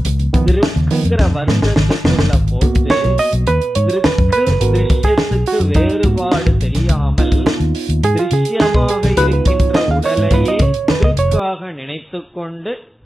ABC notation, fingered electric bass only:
X:1
M:4/4
L:1/16
Q:1/4=105
K:G#dor
V:1 name="Fingered electric bass" clef=bass
C,,2 z3 D,, z E,, E,, z G,, G,,, G,,, z E,,, F,,, | G,,,2 z3 B,,, z B,,, D,, z G,, z2 F,, z F,,, | G,,,2 z3 B,,, z F,, F,, z G,, z2 G,,, A,,, B,,, | C,,2 z3 D,, z D,, G,, z C, z2 B,, z B,,, |
C,,2 z3 D,, z G,, G,, z C, z2 C,, E,,, F,,, |]